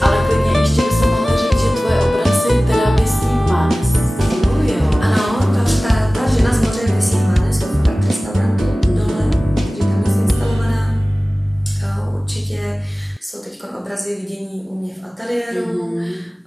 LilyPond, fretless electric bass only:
\new Staff \with { instrumentName = "Fretless electric bass" } { \clef bass \time 6/8 \key g \major \tempo 4. = 82 f,,8 f,,8 d,8 r16 a,,8 r16 f,,16 r16 | g,,8 r16 e,,8 r16 g,16 r16 b,,8 r16 b,,16 | g,,8 g,,8 e,8 r16 b,,8 r16 g,,16 r16 | g,,8 r16 d,16 r16 g,16 r8 g,8 g,,16 r16 |
g,,8 r16 g,,8 g,,8 r16 g,8 g,8 | g,,8 r16 d,16 r16 g,16 r8 g,8 g,,16 r16 | g,,8 r16 g,,8 g,,8 r16 g,8 g,8 | g,,2.~ |
g,,2. | }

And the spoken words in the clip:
Ale klidně ještě bychom mohli říct, že tvoje obrazy teda vysí v Mánesu, jo? Ano, ta, ta, ta žena z moře vysí v Mánesu v art restaurantu mm. dole, takže tam je instalovaná Určitě jsou teď obrazy vidění u mě v ateliéru, mm-hmm.